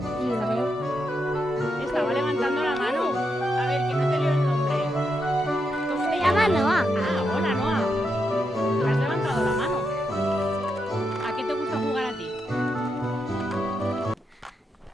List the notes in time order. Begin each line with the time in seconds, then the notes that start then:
0.00 B2 B3 D4 F#4 D5 B5
0.05 B2 F#4 D5
0.30 E5
0.56 D5
0.82 D3 F#4 C#5 B5
1.08 B4
1.34 A4
1.56 C#4 F#4
1.61 A#2 A#4 C#6
1.86 B4
2.11 C#5
2.36 A#3 A#4
2.63 F#4
2.89 C#5
3.13 B2 B3 D4 F#4 F#5 D6
3.17 B2
3.41 G5
3.67 F#5
3.93 C#3 F#4 E5 C#6
4.18 D5
4.44 C#5
4.67 D3 B3 D4 F#4 D5 B5
4.72 D3
4.95 E5
5.21 F#5
5.47 D4 F#4 D5 B5
5.73 B4
5.98 F#5
6.21 F#2 A3 D4 A4 D5 D6
6.26 F#2
6.49 A2 E5
6.75 G2 D5
6.99 F#2 A3 D4 A4 C5 D6
7.03 F#2
7.26 G2 B4
7.52 A2 A4
7.75 G2 B3 D4 G4 D5 B5
7.80 G2
8.04 A2 E5
8.30 B2 D5
8.52 A2 A3 E4 G4 C#5
8.56 A2 A5
8.81 C#3 B4
9.06 B2 A4
9.30 D2 A3 F#4 B4 A5
9.34 D2
9.58 C#5
9.85 D5
10.08 B3 E4 G4 E5 B5
10.12 G2 G4
10.38 D5
10.63 C#5
10.78 B4
10.88 A2 A3 D4 F#4 A4 D6
10.92 A2 F#4
11.67 A2 A3 C#4 E4 E6
11.71 A2 A4
11.96 F#6
12.23 E6
12.47 B2 B3 D4 F#4 F#5
12.74 B2 B3 D4 A4 F#5
13.01 B2 B3 D4 B4 F#5
13.26 G2 B3 E4 G5
13.53 G2 B3 E4 C#5 G5
13.79 G2 B3 E4 D5 G5
13.93 E5
14.02 A2 A3 E4 C#5 A5
14.06 A2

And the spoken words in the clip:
Lloré. Estaba ¿Pero levantando la qué? mano. A ver, que no te leo el nombre. ¿Cómo Se te llama llamas? Noa. Ah, hola Noa. Tú has levantado la mano. Sí. ¿A qué te gusta jugar a ti?